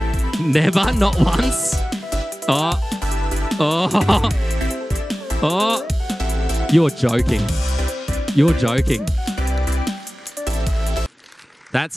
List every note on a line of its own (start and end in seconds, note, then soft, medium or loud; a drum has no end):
0.00 0.12 A1 medium
0.00 0.11 C4 medium
0.00 0.11 E4 medium
0.00 0.11 G4 medium
0.00 0.11 A4 medium
0.00 0.11 E5 loud
0.00 0.12 A5 loud
0.13 0.27 A1 loud
0.13 0.29 C4 medium
0.13 0.29 E4 medium
0.13 0.29 G4 medium
0.13 0.29 A4 medium
0.13 0.19 C5 medium
0.13 0.29 E5 loud
0.13 0.29 E5 medium
0.13 kick medium
0.13 closed hi-hat soft
0.19 closed hi-hat medium
0.24 0.29 E5 loud
0.24 0.45 B5 loud
0.33 0.39 G4 medium
0.33 snare loud
0.33 closed hi-hat medium
0.33 ride soft
0.43 0.47 A4 medium
0.53 0.57 E5 medium
0.53 closed hi-hat medium
0.63 0.69 G4 loud
0.73 0.76 E5 medium
0.73 closed hi-hat medium
0.83 1.11 A1 loud
0.83 1.11 C4 medium
0.83 1.11 E4 medium
0.83 1.11 G4 medium
0.83 1.11 A4 medium
0.83 0.91 C5 medium
0.83 1.11 E5 medium
0.83 1.14 B5 loud
0.83 closed hi-hat medium
0.93 0.98 C5 loud
0.93 kick loud
0.93 closed hi-hat soft
0.96 closed hi-hat medium
1.00 1.06 G5 medium
1.00 closed hi-hat medium
1.13 1.41 G1 loud
1.13 1.40 D4 medium
1.13 1.40 E4 medium
1.13 1.40 G4 medium
1.13 1.18 G4 medium
1.13 1.40 B4 medium
1.13 1.40 E5 medium
1.13 1.41 E5 loud
1.13 1.40 E5 medium
1.13 kick loud
1.13 closed hi-hat medium
1.13 ride medium
1.23 1.26 B4 medium
1.33 1.38 D5 medium
1.33 closed hi-hat medium
1.43 1.50 G1 loud
1.43 1.52 D4 loud
1.43 1.52 E4 medium
1.43 1.52 G4 medium
1.43 1.52 B4 medium
1.43 1.52 E5 loud
1.43 1.48 E5 medium
1.43 1.52 E5 loud
1.53 1.58 G4 medium
1.53 1.67 E5 medium
1.53 closed hi-hat medium
1.63 1.70 B4 medium
1.72 1.80 G1 medium
1.72 1.82 D4 medium
1.72 1.82 E4 medium
1.72 1.82 G4 medium
1.72 1.78 G4 medium
1.72 1.82 B4 medium
1.72 1.82 E5 loud
1.72 1.94 F#5 loud
1.72 kick medium
1.72 closed hi-hat soft
1.77 closed hi-hat medium
1.83 1.88 E5 loud
1.92 1.98 G4 medium
1.92 snare loud
1.92 closed hi-hat medium
1.92 ride soft
2.02 2.06 B4 medium
2.02 2.31 E5 medium
2.12 2.20 G1 loud
2.12 2.22 D4 medium
2.12 2.22 E4 medium
2.12 2.22 G4 medium
2.12 2.22 B4 medium
2.12 2.18 D5 medium
2.12 2.22 E5 medium
2.12 closed hi-hat medium
2.22 2.27 E5 medium
2.32 2.37 G4 medium
2.32 closed hi-hat medium
2.42 2.50 B4 medium
2.42 2.56 E5 medium
2.42 closed hi-hat medium
2.52 2.57 G4 medium
2.52 closed hi-hat soft
2.55 closed hi-hat medium
2.59 2.67 E5 loud
2.59 2.76 G5 medium
2.59 closed hi-hat medium
2.72 2.77 G4 medium
2.72 kick loud
2.72 closed hi-hat medium
2.72 ride medium
2.82 2.85 B4 medium
2.82 2.96 A5 medium
2.92 2.97 D5 medium
2.92 snare medium
2.92 closed hi-hat medium
3.02 3.29 G1 loud
3.02 3.29 D4 medium
3.02 3.29 E4 medium
3.02 3.29 G4 medium
3.02 3.29 B4 medium
3.02 3.29 E5 loud
3.02 3.07 E5 medium
3.02 3.30 A5 loud
3.11 3.17 G4 medium
3.11 closed hi-hat medium
3.22 3.29 B4 medium
3.31 3.45 G1 loud
3.31 3.47 D4 medium
3.31 3.47 E4 medium
3.31 3.47 G4 medium
3.31 3.37 G4 medium
3.31 3.47 B4 medium
3.31 3.47 E5 medium
3.31 closed hi-hat soft
3.36 closed hi-hat medium
3.41 3.47 E5 loud
3.41 3.63 A5 loud
3.51 3.57 G4 medium
3.51 snare loud
3.51 closed hi-hat medium
3.51 ride soft
3.61 3.65 B4 medium
3.71 3.77 D5 medium
3.71 closed hi-hat medium
3.81 3.86 E5 medium
3.91 3.96 G4 medium
3.91 closed hi-hat medium
4.01 4.29 G2 medium
4.01 4.28 D4 medium
4.01 4.28 E4 medium
4.01 4.28 G4 medium
4.01 4.09 B4 medium
4.01 4.28 B4 medium
4.01 4.28 E5 medium
4.01 4.32 F#5 loud
4.01 closed hi-hat medium
4.11 4.16 G4 medium
4.11 kick loud
4.11 closed hi-hat soft
4.14 closed hi-hat medium
4.17 4.26 E5 loud
4.17 closed hi-hat medium
4.31 4.59 A1 loud
4.31 4.58 C4 medium
4.31 4.58 E4 medium
4.31 4.36 G4 medium
4.31 4.58 G4 medium
4.31 4.58 A4 medium
4.31 4.59 C5 loud
4.31 4.58 E5 medium
4.31 kick loud
4.31 closed hi-hat medium
4.31 ride medium
4.41 4.44 A4 medium
4.51 4.56 C5 medium
4.51 closed hi-hat medium
4.61 4.68 A1 loud
4.61 4.70 C4 loud
4.61 4.70 E4 medium
4.61 4.70 G4 medium
4.61 4.70 A4 medium
4.61 4.66 E5 medium
4.61 4.70 E5 loud
4.70 4.76 G4 medium
4.70 4.85 C5 medium
4.70 closed hi-hat medium
4.81 4.88 A4 medium
4.90 4.98 A1 loud
4.90 5.00 C4 medium
4.90 5.00 E4 medium
4.90 4.96 G4 medium
4.90 5.00 G4 medium
4.90 5.00 A4 medium
4.90 5.22 D5 loud
4.90 5.00 E5 loud
4.90 kick medium
4.90 closed hi-hat soft
4.95 closed hi-hat medium
5.00 5.06 E5 loud
5.10 5.16 G4 medium
5.10 snare loud
5.10 closed hi-hat medium
5.10 ride soft
5.20 5.23 A4 medium
5.20 5.48 C5 loud
5.30 5.38 A1 loud
5.30 5.40 C4 medium
5.30 5.40 E4 medium
5.30 5.40 G4 medium
5.30 5.40 A4 medium
5.30 5.35 C5 medium
5.30 5.40 E5 medium
5.30 closed hi-hat medium
5.40 5.45 E5 medium
5.50 5.55 G4 medium
5.50 closed hi-hat medium
5.60 5.68 A4 medium
5.60 5.82 C5 loud
5.60 closed hi-hat medium
5.70 5.75 G4 medium
5.70 closed hi-hat soft
5.73 closed hi-hat medium
5.76 5.85 E5 loud
5.76 5.94 E5 medium
5.76 closed hi-hat medium
5.90 5.95 G4 medium
5.90 kick loud
5.90 closed hi-hat medium
5.90 ride medium
6.00 6.03 A4 medium
6.00 6.14 F#5 loud
6.10 6.15 C5 medium
6.10 snare medium
6.10 closed hi-hat medium
6.20 6.47 A1 loud
6.20 6.47 C4 medium
6.20 6.47 E4 medium
6.20 6.47 G4 medium
6.20 6.47 A4 medium
6.20 6.25 E5 medium
6.20 6.47 E5 loud
6.20 6.47 E5 medium
6.20 6.48 F#5 medium
6.29 6.35 G4 medium
6.29 closed hi-hat medium
6.40 6.47 A4 medium
6.49 6.63 A1 loud
6.49 6.65 C4 medium
6.49 6.65 E4 medium
6.49 6.55 G4 medium
6.49 6.65 G4 medium
6.49 6.65 A4 medium
6.49 6.65 E5 medium
6.49 6.65 E5 loud
6.49 closed hi-hat medium
6.54 closed hi-hat medium
6.59 6.65 E5 loud
6.59 6.81 F#5 medium
6.69 6.74 G4 medium
6.69 snare loud
6.69 closed hi-hat medium
6.69 ride soft
6.79 6.82 A4 medium
6.89 6.92 G4 medium
6.89 closed hi-hat medium
6.99 7.02 E5 medium
7.09 7.14 G5 medium
7.09 closed hi-hat medium
7.19 7.24 G4 medium
7.19 7.40 C5 loud
7.19 kick medium
7.19 closed hi-hat medium
7.29 7.47 A2 medium
7.29 7.46 C4 medium
7.29 7.46 E4 medium
7.29 7.46 G4 medium
7.29 7.46 A4 medium
7.29 7.46 E5 loud
7.29 7.34 A5 loud
7.29 kick loud
7.29 snare medium
7.29 closed hi-hat medium
7.29 open hi-hat medium
7.35 7.44 E5 medium
7.35 snare medium
7.35 closed hi-hat medium
7.49 7.77 C2 loud
7.49 7.76 C4 medium
7.49 7.76 E4 medium
7.49 7.76 G4 medium
7.49 7.76 B4 medium
7.49 7.77 C5 loud
7.49 7.76 D5 loud
7.49 7.76 D5 medium
7.49 kick loud
7.49 closed hi-hat medium
7.49 crash loud
7.49 ride medium
7.68 closed hi-hat medium
7.79 7.86 C2 medium
7.79 7.88 C4 loud
7.79 7.88 E4 medium
7.79 7.88 G4 loud
7.79 7.88 B4 medium
7.79 7.88 D5 loud
7.88 8.03 C5 medium
7.88 closed hi-hat medium
8.08 8.16 C2 loud
8.08 8.18 C4 medium
8.08 8.18 E4 medium
8.08 8.18 G4 medium
8.08 8.18 B4 medium
8.08 8.18 D5 loud
8.08 8.29 D5 loud
8.08 8.18 D5 loud
8.08 kick medium
8.08 closed hi-hat medium
8.13 closed hi-hat medium
8.28 snare loud
8.28 closed hi-hat medium
8.28 ride soft
8.38 8.66 C5 loud
8.48 8.56 C2 loud
8.48 8.58 C4 medium
8.48 8.58 E4 medium
8.48 8.58 G4 medium
8.48 8.58 B4 medium
8.48 8.58 D5 medium
8.48 closed hi-hat medium
8.68 closed hi-hat medium
8.78 8.99 C5 medium
8.78 kick loud
8.78 closed hi-hat medium
8.88 closed hi-hat medium
8.91 closed hi-hat medium
8.94 9.12 E5 medium
8.94 closed hi-hat medium
9.08 kick loud
9.08 closed hi-hat medium
9.08 ride soft
9.18 9.39 F#5 medium
9.27 snare medium
9.27 closed hi-hat medium
9.37 9.65 C2 loud
9.37 9.65 C4 medium
9.37 9.65 E4 medium
9.37 9.65 G4 medium
9.37 9.65 B4 medium
9.37 9.65 D5 loud
9.37 9.66 G5 medium
9.47 closed hi-hat medium
9.67 9.81 C2 loud
9.67 9.83 C4 medium
9.67 9.83 E4 medium
9.67 9.83 G4 medium
9.67 9.83 B4 medium
9.67 9.83 D5 loud
9.67 9.83 D5 medium
9.67 closed hi-hat medium
9.72 closed hi-hat medium
9.77 9.98 G5 loud
9.87 snare loud
9.87 closed hi-hat medium
9.87 ride soft
10.07 closed hi-hat medium
10.27 closed hi-hat medium
10.37 10.58 D5 loud
10.37 closed hi-hat medium
10.47 10.65 A1 loud
10.47 10.64 C4 loud
10.47 10.64 E4 medium
10.47 10.64 G4 medium
10.47 10.64 A4 medium
10.47 10.64 E5 loud
10.47 closed hi-hat medium
10.50 closed hi-hat medium
10.53 closed hi-hat medium
10.66 10.94 A1 loud
10.66 10.94 C4 medium
10.66 10.94 E4 medium
10.66 10.94 G4 medium
10.66 10.94 A4 medium
10.66 10.94 E5 medium
10.66 10.95 E5 loud
10.66 10.94 E5 medium
10.66 kick loud
10.66 closed hi-hat medium
10.66 ride soft
10.86 closed hi-hat medium
10.96 11.04 A1 medium
10.96 11.06 C4 loud
10.96 11.06 E4 medium
10.96 11.06 G4 medium
10.96 11.06 A4 loud
10.96 11.06 E5 loud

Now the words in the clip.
Never? Not once? Oh, oh, oh. You're joking. You're joking. That's